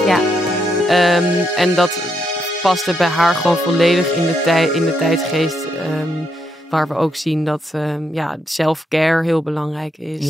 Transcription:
0, 0, Header, 1, 4, 480
1, 0, Start_track
1, 0, Key_signature, -5, "major"
1, 0, Tempo, 500000
1, 8388, End_track
2, 0, Start_track
2, 0, Title_t, "String machine"
2, 0, Program_c, 0, 50
2, 0, Note_on_c, 0, 68, 84
2, 0, Note_on_c, 0, 75, 73
2, 0, Note_on_c, 0, 78, 74
2, 0, Note_on_c, 0, 80, 97
2, 3263, Note_off_c, 0, 80, 0
2, 3264, Note_off_c, 0, 68, 0
2, 3264, Note_off_c, 0, 78, 0
2, 3265, Note_off_c, 0, 75, 0
2, 3295, Note_on_c, 0, 77, 98
2, 3298, Note_on_c, 0, 61, 82
2, 3299, Note_on_c, 0, 75, 78
2, 3300, Note_on_c, 0, 68, 81
2, 6736, Note_off_c, 0, 77, 0
2, 6737, Note_off_c, 0, 61, 0
2, 6737, Note_off_c, 0, 75, 0
2, 6738, Note_off_c, 0, 68, 0
2, 8388, End_track
3, 0, Start_track
3, 0, Title_t, "Clean electric guitar"
3, 0, Program_c, 1, 27
3, 0, Note_on_c, 1, 70, 103
3, 134, Note_off_c, 1, 70, 0
3, 170, Note_on_c, 1, 66, 91
3, 764, Note_off_c, 1, 66, 0
3, 768, Note_on_c, 1, 68, 87
3, 2603, Note_off_c, 1, 68, 0
3, 3315, Note_on_c, 1, 73, 85
3, 7417, Note_off_c, 1, 73, 0
3, 8388, End_track
4, 0, Start_track
4, 0, Title_t, "Twelve-string acoustic guitar"
4, 0, Program_c, 2, 25
4, 0, Note_on_c, 2, 44, 81
4, 0, Note_on_c, 2, 54, 63
4, 0, Note_on_c, 2, 61, 62
4, 0, Note_on_c, 2, 63, 61
4, 142, Note_off_c, 2, 61, 0
4, 145, Note_on_c, 2, 61, 69
4, 437, Note_off_c, 2, 54, 0
4, 448, Note_on_c, 2, 54, 65
4, 746, Note_off_c, 2, 44, 0
4, 807, Note_off_c, 2, 54, 0
4, 1287, Note_off_c, 2, 61, 0
4, 1287, Note_off_c, 2, 63, 0
4, 8388, End_track
0, 0, End_of_file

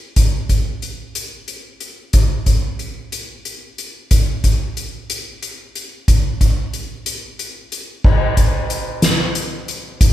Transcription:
0, 0, Header, 1, 2, 480
1, 0, Start_track
1, 0, Tempo, 656455
1, 119, Time_signature, 6, 3, 24, 8
1, 7402, End_track
2, 0, Start_track
2, 0, Title_t, "Drums"
2, 119, Note_on_c, 9, 42, 45
2, 121, Note_on_c, 9, 36, 56
2, 192, Note_off_c, 9, 42, 0
2, 194, Note_off_c, 9, 36, 0
2, 361, Note_on_c, 9, 36, 43
2, 361, Note_on_c, 9, 42, 35
2, 434, Note_off_c, 9, 36, 0
2, 434, Note_off_c, 9, 42, 0
2, 602, Note_on_c, 9, 42, 30
2, 675, Note_off_c, 9, 42, 0
2, 842, Note_on_c, 9, 42, 43
2, 915, Note_off_c, 9, 42, 0
2, 1080, Note_on_c, 9, 42, 34
2, 1154, Note_off_c, 9, 42, 0
2, 1319, Note_on_c, 9, 42, 31
2, 1392, Note_off_c, 9, 42, 0
2, 1559, Note_on_c, 9, 42, 44
2, 1562, Note_on_c, 9, 36, 62
2, 1632, Note_off_c, 9, 42, 0
2, 1635, Note_off_c, 9, 36, 0
2, 1801, Note_on_c, 9, 42, 35
2, 1802, Note_on_c, 9, 36, 46
2, 1874, Note_off_c, 9, 42, 0
2, 1875, Note_off_c, 9, 36, 0
2, 2042, Note_on_c, 9, 42, 27
2, 2115, Note_off_c, 9, 42, 0
2, 2284, Note_on_c, 9, 42, 41
2, 2357, Note_off_c, 9, 42, 0
2, 2524, Note_on_c, 9, 42, 33
2, 2598, Note_off_c, 9, 42, 0
2, 2766, Note_on_c, 9, 42, 32
2, 2839, Note_off_c, 9, 42, 0
2, 3004, Note_on_c, 9, 42, 49
2, 3005, Note_on_c, 9, 36, 59
2, 3077, Note_off_c, 9, 42, 0
2, 3079, Note_off_c, 9, 36, 0
2, 3246, Note_on_c, 9, 36, 46
2, 3246, Note_on_c, 9, 42, 40
2, 3319, Note_off_c, 9, 36, 0
2, 3319, Note_off_c, 9, 42, 0
2, 3487, Note_on_c, 9, 42, 33
2, 3560, Note_off_c, 9, 42, 0
2, 3727, Note_on_c, 9, 42, 46
2, 3800, Note_off_c, 9, 42, 0
2, 3967, Note_on_c, 9, 42, 39
2, 4040, Note_off_c, 9, 42, 0
2, 4208, Note_on_c, 9, 42, 35
2, 4281, Note_off_c, 9, 42, 0
2, 4446, Note_on_c, 9, 36, 62
2, 4447, Note_on_c, 9, 42, 48
2, 4519, Note_off_c, 9, 36, 0
2, 4520, Note_off_c, 9, 42, 0
2, 4686, Note_on_c, 9, 36, 50
2, 4687, Note_on_c, 9, 42, 41
2, 4759, Note_off_c, 9, 36, 0
2, 4760, Note_off_c, 9, 42, 0
2, 4924, Note_on_c, 9, 42, 32
2, 4998, Note_off_c, 9, 42, 0
2, 5163, Note_on_c, 9, 42, 48
2, 5236, Note_off_c, 9, 42, 0
2, 5405, Note_on_c, 9, 42, 35
2, 5479, Note_off_c, 9, 42, 0
2, 5645, Note_on_c, 9, 42, 36
2, 5718, Note_off_c, 9, 42, 0
2, 5882, Note_on_c, 9, 36, 78
2, 5882, Note_on_c, 9, 49, 68
2, 5955, Note_off_c, 9, 36, 0
2, 5955, Note_off_c, 9, 49, 0
2, 6121, Note_on_c, 9, 42, 46
2, 6122, Note_on_c, 9, 36, 57
2, 6194, Note_off_c, 9, 42, 0
2, 6195, Note_off_c, 9, 36, 0
2, 6362, Note_on_c, 9, 42, 39
2, 6435, Note_off_c, 9, 42, 0
2, 6598, Note_on_c, 9, 38, 75
2, 6598, Note_on_c, 9, 42, 56
2, 6671, Note_off_c, 9, 38, 0
2, 6671, Note_off_c, 9, 42, 0
2, 6838, Note_on_c, 9, 42, 47
2, 6911, Note_off_c, 9, 42, 0
2, 7080, Note_on_c, 9, 42, 44
2, 7153, Note_off_c, 9, 42, 0
2, 7318, Note_on_c, 9, 36, 82
2, 7318, Note_on_c, 9, 42, 64
2, 7391, Note_off_c, 9, 36, 0
2, 7391, Note_off_c, 9, 42, 0
2, 7402, End_track
0, 0, End_of_file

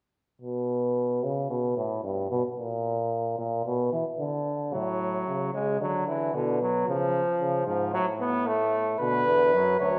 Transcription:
0, 0, Header, 1, 4, 480
1, 0, Start_track
1, 0, Key_signature, 2, "minor"
1, 0, Tempo, 539084
1, 377, Time_signature, 4, 2, 24, 8
1, 5172, Tempo, 532387
1, 8938, End_track
2, 0, Start_track
2, 0, Title_t, "Flugelhorn"
2, 0, Program_c, 0, 56
2, 8049, Note_on_c, 0, 71, 102
2, 8732, Note_off_c, 0, 71, 0
2, 8767, Note_on_c, 0, 73, 79
2, 8938, Note_off_c, 0, 73, 0
2, 8938, End_track
3, 0, Start_track
3, 0, Title_t, "Trombone"
3, 0, Program_c, 1, 57
3, 4212, Note_on_c, 1, 54, 77
3, 4895, Note_off_c, 1, 54, 0
3, 4935, Note_on_c, 1, 56, 73
3, 5168, Note_off_c, 1, 56, 0
3, 5175, Note_on_c, 1, 54, 76
3, 5407, Note_off_c, 1, 54, 0
3, 5413, Note_on_c, 1, 52, 72
3, 5654, Note_on_c, 1, 50, 67
3, 5668, Note_off_c, 1, 52, 0
3, 5896, Note_off_c, 1, 50, 0
3, 5901, Note_on_c, 1, 54, 70
3, 6135, Note_off_c, 1, 54, 0
3, 6144, Note_on_c, 1, 53, 77
3, 6842, Note_off_c, 1, 53, 0
3, 6854, Note_on_c, 1, 53, 66
3, 7087, Note_off_c, 1, 53, 0
3, 7091, Note_on_c, 1, 54, 88
3, 7199, Note_off_c, 1, 54, 0
3, 7330, Note_on_c, 1, 59, 84
3, 7571, Note_on_c, 1, 57, 90
3, 7584, Note_off_c, 1, 59, 0
3, 8043, Note_off_c, 1, 57, 0
3, 8048, Note_on_c, 1, 50, 66
3, 8537, Note_on_c, 1, 54, 65
3, 8551, Note_off_c, 1, 50, 0
3, 8768, Note_off_c, 1, 54, 0
3, 8773, Note_on_c, 1, 54, 64
3, 8938, Note_off_c, 1, 54, 0
3, 8938, End_track
4, 0, Start_track
4, 0, Title_t, "Euphonium"
4, 0, Program_c, 2, 58
4, 372, Note_on_c, 2, 47, 76
4, 1100, Note_on_c, 2, 49, 70
4, 1113, Note_off_c, 2, 47, 0
4, 1332, Note_off_c, 2, 49, 0
4, 1338, Note_on_c, 2, 47, 69
4, 1570, Note_off_c, 2, 47, 0
4, 1575, Note_on_c, 2, 45, 66
4, 1807, Note_off_c, 2, 45, 0
4, 1812, Note_on_c, 2, 43, 68
4, 2051, Note_off_c, 2, 43, 0
4, 2055, Note_on_c, 2, 47, 75
4, 2164, Note_off_c, 2, 47, 0
4, 2300, Note_on_c, 2, 46, 76
4, 3004, Note_off_c, 2, 46, 0
4, 3014, Note_on_c, 2, 46, 75
4, 3249, Note_off_c, 2, 46, 0
4, 3254, Note_on_c, 2, 47, 75
4, 3490, Note_off_c, 2, 47, 0
4, 3495, Note_on_c, 2, 52, 67
4, 3604, Note_off_c, 2, 52, 0
4, 3734, Note_on_c, 2, 50, 78
4, 4215, Note_on_c, 2, 45, 66
4, 4228, Note_off_c, 2, 50, 0
4, 4689, Note_off_c, 2, 45, 0
4, 4695, Note_on_c, 2, 49, 58
4, 4922, Note_off_c, 2, 49, 0
4, 4928, Note_on_c, 2, 49, 61
4, 5162, Note_off_c, 2, 49, 0
4, 5167, Note_on_c, 2, 50, 66
4, 5643, Note_off_c, 2, 50, 0
4, 5652, Note_on_c, 2, 47, 66
4, 6127, Note_off_c, 2, 47, 0
4, 6134, Note_on_c, 2, 49, 64
4, 6440, Note_off_c, 2, 49, 0
4, 6613, Note_on_c, 2, 49, 64
4, 6835, Note_off_c, 2, 49, 0
4, 6848, Note_on_c, 2, 44, 69
4, 7088, Note_on_c, 2, 45, 63
4, 7101, Note_off_c, 2, 44, 0
4, 8040, Note_off_c, 2, 45, 0
4, 8046, Note_on_c, 2, 47, 75
4, 8283, Note_off_c, 2, 47, 0
4, 8290, Note_on_c, 2, 40, 65
4, 8533, Note_on_c, 2, 42, 71
4, 8546, Note_off_c, 2, 40, 0
4, 8763, Note_off_c, 2, 42, 0
4, 8769, Note_on_c, 2, 38, 74
4, 8938, Note_off_c, 2, 38, 0
4, 8938, End_track
0, 0, End_of_file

